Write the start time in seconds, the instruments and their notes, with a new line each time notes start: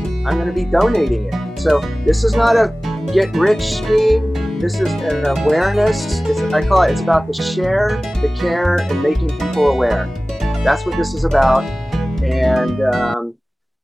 0.05 upright bass B1, steel-string acoustic guitar B2 F#4
0.30 steel-string acoustic guitar F#3 B3 D#4 F#4, mandolin B3 F#4 D#5 B5
0.56 upright bass F#1, steel-string acoustic guitar F#2
0.81 steel-string acoustic guitar F#3 B3 D#4 F#4 D5, mandolin B3 F#4 D#5 B5
0.95 steel-string acoustic guitar D#5
1.06 upright bass B1, steel-string acoustic guitar B2
1.32 steel-string acoustic guitar F#3 B3 D#4 F#4, mandolin B3 F#4 D#5 B5
1.46 steel-string acoustic guitar D#4 F#4
1.57 upright bass C#2, steel-string acoustic guitar F#2 D5
1.70 steel-string acoustic guitar D#5
1.81 upright bass B1, steel-string acoustic guitar F#3 B3 D#4 F#4, mandolin B3 F#4 D#5 B5
2.08 upright bass A1, steel-string acoustic guitar A2
2.32 steel-string acoustic guitar E3 A3 C#4 E4 D5, mandolin A3 E4 C#5 A5
2.47 steel-string acoustic guitar C#4 E4 E5
2.58 upright bass E1, steel-string acoustic guitar E2
2.83 steel-string acoustic guitar E3 A3 C#4 E4, mandolin A3 E4 C#5 A5
2.97 steel-string acoustic guitar C#4 E4
3.08 upright bass A1, steel-string acoustic guitar A2 C#5
3.22 steel-string acoustic guitar E5
3.33 steel-string acoustic guitar E3 A3 C#4 E4, mandolin A3 E4 C#5 A5
3.47 steel-string acoustic guitar C#4 E4 D#5
3.59 upright bass E1, steel-string acoustic guitar A2 C#5, fiddle E4
3.72 fiddle F#4, steel-string acoustic guitar D#5
3.83 steel-string acoustic guitar B2 B4, mandolin A3 E4 C#5 A5, fiddle E4
3.98 fiddle C#4, steel-string acoustic guitar A4
4.09 upright bass C#2, steel-string acoustic guitar C#3
4.35 steel-string acoustic guitar E3 G#3 C#4 E4, mandolin C#4 G#4 E5 G#5
4.60 upright bass G#1, steel-string acoustic guitar G#2
4.73 fiddle E4, steel-string acoustic guitar C#5
4.85 steel-string acoustic guitar E3 G#3 C#4 E4 D#5, mandolin C#4 G#4 E5 G#5, fiddle G#4
4.98 steel-string acoustic guitar C#4 E4 B4, fiddle D#4
5.10 upright bass C#2, steel-string acoustic guitar C#3 C#5, fiddle E4
5.24 fiddle F#4, steel-string acoustic guitar D#5
5.35 steel-string acoustic guitar E3 G#3 C#4 E4 E5, mandolin C#4 G#4 E5 G#5, fiddle G#4
5.49 steel-string acoustic guitar C#4 E4 F5, fiddle G#4
5.61 upright bass G#1, steel-string acoustic guitar G#2 E5, fiddle G#4
5.74 fiddle F#4, steel-string acoustic guitar D#5
5.86 steel-string acoustic guitar E3 G#3 C#4 E4 C#5, mandolin C#4 G#4 E5 G#5, fiddle E4
6.00 fiddle D#4, steel-string acoustic guitar B4
6.11 upright bass E2, steel-string acoustic guitar E2 G#4, fiddle B3
6.25 fiddle C#4, steel-string acoustic guitar A4
6.36 steel-string acoustic guitar E3 G#3 B3 E4 B4, mandolin B3 E4 B4 G#5, fiddle E4
6.50 fiddle D#4, steel-string acoustic guitar C5
6.62 upright bass B1, steel-string acoustic guitar B2 B4, fiddle E4
6.76 fiddle C#4, steel-string acoustic guitar A4
6.88 steel-string acoustic guitar E3 G#3 B3 E4 G#4, fiddle B3, mandolin B3 E4 B4 G#5
7.00 fiddle A3, steel-string acoustic guitar F#4
7.13 upright bass E2, steel-string acoustic guitar E2
7.38 steel-string acoustic guitar E3 G#3 B3 E4, mandolin B3 E4 B4 G#5
7.63 upright bass B1, steel-string acoustic guitar G#2
7.89 steel-string acoustic guitar A2, mandolin B3 E4 B4 G#5
8.03 fiddle G#4, steel-string acoustic guitar E5
8.14 upright bass B1, steel-string acoustic guitar B2 D#5, fiddle F#4
8.39 steel-string acoustic guitar F#3 B3 D#4 F#4, mandolin B3 F#4 D#5 B5
8.53 steel-string acoustic guitar D#4 F#4
8.64 upright bass F#2, steel-string acoustic guitar F#2
8.78 fiddle G#4, steel-string acoustic guitar E5
8.89 steel-string acoustic guitar F#3 B3 D#4 F#4 D#5, mandolin B3 F#4 D#5 B5, fiddle F#4
9.03 steel-string acoustic guitar D#4 F#4
9.15 upright bass B1, steel-string acoustic guitar B2
9.28 fiddle F#4, steel-string acoustic guitar D#5
9.40 upright bass D#2, steel-string acoustic guitar F#3 B3 D#4 F#4 E5, mandolin B3 F#4 D#5 B5, fiddle B4
9.53 fiddle B4, steel-string acoustic guitar F#5
9.65 upright bass C#2, steel-string acoustic guitar F#2
9.90 upright bass B1, steel-string acoustic guitar F#3 B3 D#4 F#4, mandolin B3 F#4 D#5 B5
10.04 steel-string acoustic guitar D#4 F#4
10.15 upright bass A1, steel-string acoustic guitar A2
10.29 fiddle E4, steel-string acoustic guitar C#5
10.40 upright bass A1, steel-string acoustic guitar E3 A3 C#4 E4 D5, mandolin A3 E4 C#5 A5, fiddle E4
10.54 fiddle A4, steel-string acoustic guitar E5
10.66 upright bass G#1, steel-string acoustic guitar G#2
10.91 upright bass F#1, steel-string acoustic guitar F#2, mandolin A3 E4 C#5 A5
11.16 upright bass E1, steel-string acoustic guitar E2
11.31 fiddle E4, steel-string acoustic guitar D5
11.42 steel-string acoustic guitar E3 G#3 B3 E4 E5, mandolin B3 E4 B4 G#5, fiddle G#4
11.55 fiddle G#4, steel-string acoustic guitar E5
11.67 upright bass A1, steel-string acoustic guitar B2
11.92 upright bass B1, steel-string acoustic guitar E3 G#3 B3 E4, mandolin B3 E4 B4 G#5
12.18 upright bass C#2, steel-string acoustic guitar C#3
12.31 mandolin C#5
12.43 steel-string acoustic guitar E3 G#3 C#4 E4
12.56 mandolin D#5
12.68 upright bass G#1, steel-string acoustic guitar G#2
12.93 steel-string acoustic guitar E3 G#3 C#4 E4, mandolin E5